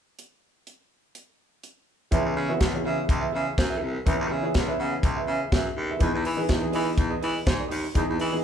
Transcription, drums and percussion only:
0.19 closed hi-hat
0.67 closed hi-hat
1.15 closed hi-hat
1.64 closed hi-hat
2.12 kick, closed hi-hat
2.61 kick, snare, closed hi-hat
3.09 kick, closed hi-hat
3.58 kick, snare, closed hi-hat
4.07 kick, closed hi-hat
4.54 kick, snare, closed hi-hat
5.03 kick, closed hi-hat
5.52 kick, snare, closed hi-hat
6.00 kick, closed hi-hat
6.25 open hi-hat
6.49 kick, snare, closed hi-hat
6.73 open hi-hat
6.98 kick, closed hi-hat
7.23 open hi-hat
7.47 kick, snare, closed hi-hat
7.71 open hi-hat
7.95 kick, closed hi-hat
8.20 open hi-hat

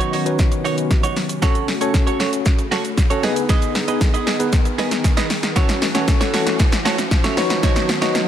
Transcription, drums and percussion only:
0.01 closed hi-hat, shaker
0.13 open hi-hat, shaker
0.26 closed hi-hat, shaker
0.39 kick, snare, shaker
0.52 closed hi-hat, shaker
0.65 open hi-hat, shaker
0.78 closed hi-hat, shaker
0.91 kick, snare, shaker
1.04 closed hi-hat, shaker
1.16 snare, open hi-hat, shaker
1.29 closed hi-hat, shaker
1.42 kick, snare, shaker
1.55 closed hi-hat, shaker
1.68 snare, open hi-hat, shaker
1.81 closed hi-hat, shaker
1.94 kick, snare, shaker
2.07 closed hi-hat, shaker
2.20 snare, open hi-hat, shaker
2.33 closed hi-hat, shaker
2.45 kick, snare, shaker
2.59 closed hi-hat, shaker
2.72 snare, open hi-hat, shaker
2.85 closed hi-hat, shaker
2.98 kick, snare, shaker
3.10 closed hi-hat, shaker
3.23 snare, open hi-hat, shaker
3.36 closed hi-hat, shaker
3.49 kick, snare, shaker
3.62 closed hi-hat, shaker
3.75 snare, open hi-hat, shaker
3.88 closed hi-hat, shaker
4.01 kick, snare, shaker
4.14 closed hi-hat, shaker
4.27 snare, open hi-hat, shaker
4.40 closed hi-hat, shaker
4.52 kick, snare, shaker
4.65 closed hi-hat, shaker
4.78 snare, open hi-hat, shaker
4.91 snare, closed hi-hat, shaker
5.04 kick, snare, shaker
5.17 snare, closed hi-hat, shaker
5.30 snare, open hi-hat, shaker
5.43 snare, closed hi-hat, shaker
5.56 kick, snare, shaker
5.69 snare, closed hi-hat, shaker
5.82 snare, open hi-hat, shaker
5.95 snare, closed hi-hat, shaker
6.08 kick, snare, shaker
6.21 snare, closed hi-hat, shaker
6.34 snare, open hi-hat, shaker
6.47 snare, closed hi-hat, shaker
6.59 kick, snare, shaker
6.72 snare, closed hi-hat, shaker
6.85 snare, open hi-hat, shaker
6.98 snare, closed hi-hat, shaker
7.11 kick, snare, shaker
7.24 snare, closed hi-hat, shaker
7.37 snare, open hi-hat, shaker
7.50 snare, closed hi-hat, shaker
7.63 kick, snare, shaker
7.76 snare, closed hi-hat, shaker
7.89 snare, open hi-hat, shaker
8.02 snare, closed hi-hat, shaker
8.15 snare, shaker

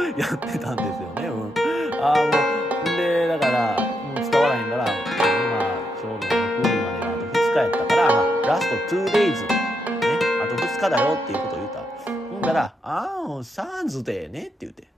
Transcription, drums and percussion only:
0.45 taiko high
0.80 taiko high
2.33 taiko rim
3.79 taiko high
5.23 taiko rim
6.63 taiko high
8.06 taiko rim
9.51 taiko high
10.95 taiko rim
12.42 taiko high

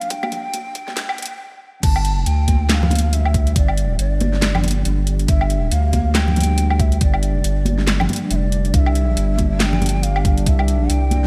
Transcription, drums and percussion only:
0.01 closed hi-hat
0.10 kick, closed hi-hat
0.23 high conga, low woodblock
0.32 closed hi-hat, low conga
0.54 closed hi-hat, high conga
0.75 kick, closed hi-hat
0.88 snare, high conga
0.97 snare, closed hi-hat
1.09 low woodblock
1.18 closed hi-hat, high conga
1.22 closed hi-hat
1.26 closed hi-hat
1.83 kick, closed hi-hat, crash
1.96 low woodblock
2.05 closed hi-hat
2.26 closed hi-hat
2.48 kick, closed hi-hat, high conga
2.69 snare, clap, closed hi-hat
2.83 low conga
2.91 closed hi-hat, high conga, low conga
2.95 closed hi-hat
2.99 closed hi-hat
3.13 closed hi-hat
3.25 low woodblock
3.34 kick, closed hi-hat
3.47 closed hi-hat
3.56 kick, closed hi-hat
3.68 low woodblock
3.78 closed hi-hat
3.99 closed hi-hat
4.21 closed hi-hat, high conga
4.33 snare
4.42 snare, clap, closed hi-hat
4.55 low conga, low woodblock
4.64 closed hi-hat, high conga, low conga
4.68 closed hi-hat
4.71 closed hi-hat
4.85 closed hi-hat
5.07 closed hi-hat
5.19 closed hi-hat
5.28 kick, closed hi-hat
5.41 low woodblock
5.50 closed hi-hat
5.72 closed hi-hat
5.93 kick, closed hi-hat, high conga
6.15 snare, clap, closed hi-hat
6.28 low conga
6.36 closed hi-hat, high conga, low conga
6.41 closed hi-hat
6.43 closed hi-hat
6.58 closed hi-hat
6.70 low woodblock
6.80 kick, closed hi-hat
6.92 closed hi-hat
7.01 kick, closed hi-hat
7.14 low woodblock
7.23 closed hi-hat
7.44 closed hi-hat
7.65 closed hi-hat, high conga
7.78 snare
7.87 snare, clap, closed hi-hat
8.00 low conga, low woodblock
8.09 closed hi-hat, high conga, low conga
8.13 closed hi-hat
8.16 closed hi-hat
8.31 closed hi-hat
8.52 closed hi-hat
8.65 closed hi-hat
8.74 kick, closed hi-hat
8.86 low woodblock
8.95 closed hi-hat
9.17 closed hi-hat
9.38 kick, closed hi-hat, high conga
9.60 snare, clap, closed hi-hat
9.73 low conga
9.81 closed hi-hat, high conga, low conga
9.86 closed hi-hat
9.89 closed hi-hat
10.03 closed hi-hat
10.16 low woodblock
10.25 kick, closed hi-hat
10.38 closed hi-hat
10.46 kick, closed hi-hat
10.59 low woodblock
10.68 closed hi-hat
10.90 closed hi-hat
11.11 closed hi-hat, high conga

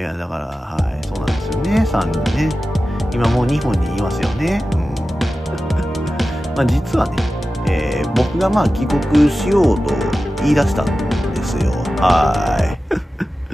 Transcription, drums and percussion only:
0.79 kick, closed hi-hat
1.03 closed hi-hat
1.15 closed hi-hat
1.28 kick, snare, closed hi-hat
1.40 closed hi-hat
1.52 closed hi-hat
1.65 closed hi-hat
1.77 kick, closed hi-hat
1.89 closed hi-hat
2.01 closed hi-hat
2.14 closed hi-hat
2.26 kick, snare, closed hi-hat
2.51 closed hi-hat
2.63 closed hi-hat
2.75 kick, closed hi-hat
3.00 kick, closed hi-hat
3.12 closed hi-hat
3.24 kick, snare, closed hi-hat
3.37 closed hi-hat
3.49 closed hi-hat
3.61 closed hi-hat
3.74 kick, closed hi-hat
3.86 closed hi-hat
3.98 closed hi-hat
4.11 closed hi-hat
4.23 kick, snare, closed hi-hat
4.47 closed hi-hat
4.60 closed hi-hat
4.72 kick, closed hi-hat
4.97 closed hi-hat
5.09 closed hi-hat
5.21 kick, snare, closed hi-hat
5.34 closed hi-hat
5.46 closed hi-hat
5.58 closed hi-hat
5.70 kick, closed hi-hat
5.83 closed hi-hat
5.95 closed hi-hat
6.07 closed hi-hat
6.19 kick, snare, closed hi-hat
6.44 closed hi-hat
6.56 closed hi-hat
6.69 kick, closed hi-hat
6.93 kick, closed hi-hat
7.06 closed hi-hat
7.18 kick, snare, closed hi-hat
7.30 closed hi-hat
7.43 closed hi-hat
7.55 closed hi-hat
7.67 kick, closed hi-hat
7.79 closed hi-hat
7.92 closed hi-hat
8.04 closed hi-hat
8.16 kick, snare, closed hi-hat
8.41 closed hi-hat
8.53 closed hi-hat
8.65 kick, closed hi-hat
8.90 closed hi-hat
9.02 closed hi-hat
9.15 kick, snare, closed hi-hat
9.27 closed hi-hat
9.39 closed hi-hat
9.52 closed hi-hat
9.64 kick, closed hi-hat
9.76 closed hi-hat
9.88 closed hi-hat
10.01 closed hi-hat
10.13 kick, snare, closed hi-hat
10.38 closed hi-hat
10.50 closed hi-hat
10.62 kick, closed hi-hat
10.87 kick, closed hi-hat
10.99 closed hi-hat
11.11 kick, snare, closed hi-hat
11.24 closed hi-hat
11.36 closed hi-hat
11.48 closed hi-hat
11.61 kick, closed hi-hat
11.73 closed hi-hat
11.85 closed hi-hat
11.97 closed hi-hat
12.10 kick, snare, closed hi-hat
12.34 closed hi-hat
12.47 closed hi-hat
12.59 kick, closed hi-hat

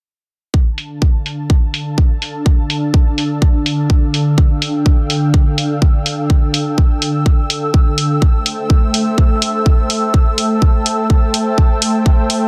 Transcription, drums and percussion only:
0.54 kick
0.78 open hi-hat
1.02 kick
1.26 open hi-hat
1.50 kick
1.74 open hi-hat
1.98 kick
2.22 open hi-hat
2.46 kick
2.70 open hi-hat
2.94 kick
3.18 open hi-hat
3.42 kick
3.66 open hi-hat
3.90 kick
4.14 open hi-hat
4.38 kick
4.62 open hi-hat
4.86 kick
5.10 open hi-hat
5.34 kick
5.58 open hi-hat
5.82 kick
6.06 open hi-hat
6.30 kick
6.54 open hi-hat
6.78 kick
7.02 open hi-hat
7.26 kick
7.50 open hi-hat
7.74 kick
7.98 open hi-hat
8.22 kick
8.46 open hi-hat
8.70 kick
8.94 open hi-hat
9.18 kick
9.42 open hi-hat
9.66 kick
9.90 open hi-hat
10.14 kick
10.38 open hi-hat
10.62 kick
10.86 open hi-hat
11.10 kick
11.34 open hi-hat
11.58 kick
11.82 open hi-hat
12.06 kick
12.30 open hi-hat

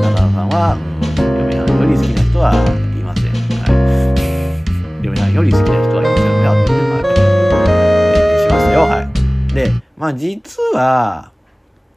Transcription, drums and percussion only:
0.01 snare
0.16 hi-hat pedal, ride
0.51 ride
1.01 snare
1.16 hi-hat pedal, ride
1.51 ride
1.67 ride
2.01 snare
2.16 hi-hat pedal, ride
2.52 snare
2.66 ride
3.16 hi-hat pedal, ride
3.33 snare
3.49 snare, ride
3.66 ride
4.16 hi-hat pedal, ride
4.66 ride
5.16 snare, hi-hat pedal, ride
5.51 kick, ride
5.66 ride
6.17 hi-hat pedal, ride
6.67 ride
7.16 snare, hi-hat pedal, ride
7.50 kick, ride
7.65 ride
8.15 hi-hat pedal, ride
8.49 kick, ride
9.15 hi-hat pedal, ride
9.49 ride
9.65 ride

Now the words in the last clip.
中田さんは、うん、嫁はんより好きな人はいません。はい。嫁はんより好きな人はいませんね。あってね。はい。訂正しましたよ。はい。で、まあ実は、